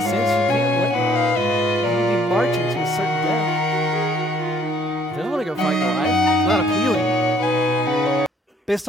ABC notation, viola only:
X:1
M:3/4
L:1/16
Q:1/4=65
K:Ebm
V:1 name="Viola"
F2 D2 E2 F6 | G2 E F G A G F E2 F G | E8 E4 |]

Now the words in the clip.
sense, you can't blame him. He would be marching to a certain death. He doesn't want to go fight Goliath. It's not appealing. Based